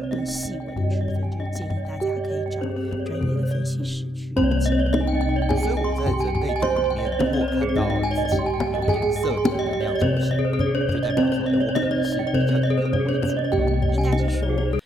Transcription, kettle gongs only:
Already playing: C4
0.12 C#4
0.76 G2
1.40 C#4
2.01 G4
2.62 C#4
3.21 C3
3.80 C#4
4.36 C4
4.41 C2
4.93 C#4
6.07 C#4
6.63 C5
7.19 C#4
7.76 G#2
8.32 C#4
8.88 G#4
9.45 C#4
10.02 C3
10.59 C#4
11.17 C4
11.75 C#4
12.34 C3
12.93 C#4
13.52 G4
13.58 C2
14.13 C#4

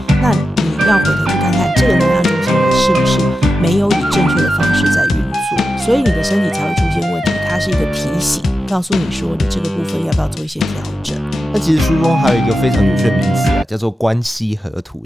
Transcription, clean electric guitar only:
0.08 D3 G3 B3 D4
0.79 D3 G3 B3 D4
1.26 D3 G3 B3 D4
1.76 C3 G3 C4 D#4
2.47 C3 G3 C4 D#4
2.95 C3 G3 C4 D#4
3.42 D3 G3 B3 D4
4.13 D3 G3 B3 D4
4.60 D3 G3 B3 D4
11.78 C3 G3 C4 D#4
13.44 G2 D3 G3 B3 D4

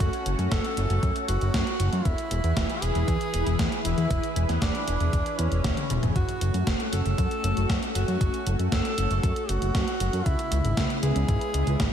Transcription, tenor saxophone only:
Already playing: F#4
0.52 A4
1.29 F#4
2.05 E4
2.82 G#4
3.85 E4
4.62 D4
5.39 C#4
6.16 F#4
6.93 A4
7.95 F#4
8.72 A4
9.49 F#4
10.26 E4
11.03 G#4

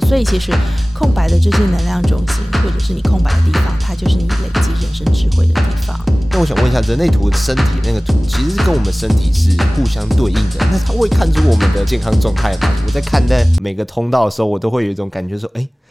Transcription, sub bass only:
0.28 A1
0.78 A1
1.18 A1
1.28 E2
1.79 A1
2.29 A1
2.80 A1
3.19 A1
3.30 E2
3.80 A1
4.31 A1
4.81 A1
5.21 A1
5.32 E2
5.82 A1
6.33 A1
6.83 A1
7.23 A1
7.34 A1
7.84 A1
8.34 A1
8.85 A1
9.24 A1
9.35 E2
9.86 A1
10.36 A1
10.86 A1
11.26 A1
11.37 E2
11.87 A1
12.38 A1
12.88 A1
13.28 A1
13.39 E2

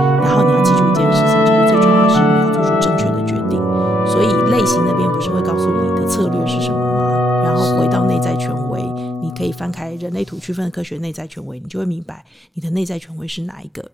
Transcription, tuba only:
Already playing: C#3
0.19 D3
0.57 F#3
0.96 D3
1.35 E3
1.75 F#3
2.15 D3
2.57 E3
2.99 A2
3.41 F#2
3.85 A2
4.31 B2
5.25 F#2
6.25 B2

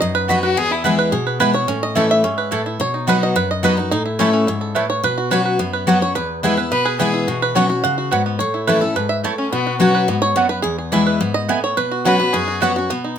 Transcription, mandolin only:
0.28 B3 F#4 D#5 B5
0.84 B3 E4 B4 G#5
1.40 B3 E4 B4 G#5
1.95 A3 E4 C#5 A5
2.51 A3 E4 C#5 A5
3.07 B3 F#4 D#5 B5
3.63 B3 F#4 D#5 B5
4.19 A3 E4 C#5 A5
4.75 A3 E4 C#5 A5
5.31 B3 F#4 C#5 F#5
5.87 B3 F#4 C#5 F#5
6.43 B3 E4 B4 G#5
6.99 B3 E4 B4 G#5
7.55 B3 F#4 C#5 F#5
8.11 B3 F#4 C#5 F#5
8.67 A3 E4 C#5 A5
9.24 A3 E4 C#5 A5
9.80 B3 F#4 C#5 F#5
10.36 B3 F#4 C#5 F#5
10.92 B3 E4 B4 G#5
11.48 B3 E4 B4 G#5
12.05 B3 F#4 C#5 F#5
12.61 B3 F#4 C#5 F#5

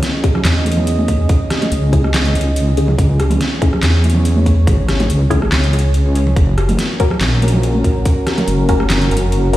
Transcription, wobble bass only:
0.45 E2
1.72 C#2
2.35 C#2
2.99 C#2
3.83 E2
4.67 G#1
5.09 C#2
5.52 C#2
6.36 F#1
7.21 A#1
8.48 F#1
9.11 F#1

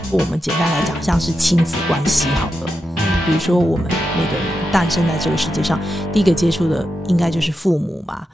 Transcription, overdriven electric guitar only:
0.19 muted overdriven electric guitar stroke
0.49 D3 A3 D4 F#4
0.63 D3 A3 D4 F#4
0.95 muted overdriven electric guitar stroke
1.58 muted overdriven electric guitar stroke
1.73 E3 G3 B3 G4
2.05 muted overdriven electric guitar stroke
2.20 E3 G3 B3 G4
2.67 muted overdriven electric guitar stroke
2.98 E3 G3 B3 G4
3.13 E3 G3 B3 G4
3.44 muted overdriven electric guitar stroke
3.90 G2 D3 G3 B3 D4
3.94 G4

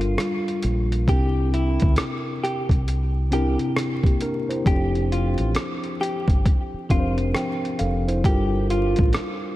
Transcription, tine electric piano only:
Already playing: G3 D4 F4 A4 A#4
1.07 C3 C4 D4 E4 A#4
3.30 C3 C4 D4 E4
3.34 A#4
4.05 A#3 G4
4.22 D4 A#4
4.49 E4 C5
4.65 F3 C4 D4 G4
4.69 A4
6.89 F3 C4 D4 G4
6.93 A#4
7.00 C5
7.35 G5
7.79 A4 F5
8.08 E4 C5
8.25 G3 D4 F4 A4
8.29 A#4

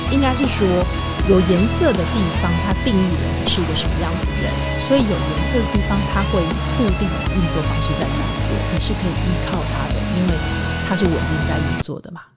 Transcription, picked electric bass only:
0.06 E1
0.44 E1
0.81 E1
1.20 E1
1.59 E1
1.96 E1
2.35 E1
2.71 E1
3.10 E1
3.47 E1
3.85 E2
4.23 C#2
4.99 C#2
5.36 C#2
5.75 C#2
6.13 C#2
6.51 C#2
6.89 C#2
7.27 G#1
7.64 G#1
8.01 G#1
8.39 G#1
8.77 G#1
9.15 G#1
9.53 G#1
9.90 G#2
10.29 E1
11.03 E1
11.42 E1

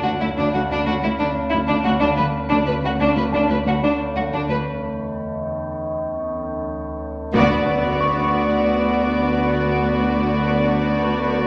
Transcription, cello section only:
0.05 D2
0.21 D2
0.38 D2
0.55 D2
0.71 D2
0.87 D2
1.03 D2
1.20 D2
1.53 D2
1.70 D2
1.86 D2
2.01 D2
2.18 D2
2.51 D2
2.67 D2
2.84 D2
3.00 D2
3.16 D2
3.32 D2
3.49 D2
3.66 D2
3.82 D2
4.15 D2
4.32 D2
4.48 D2
7.35 D2

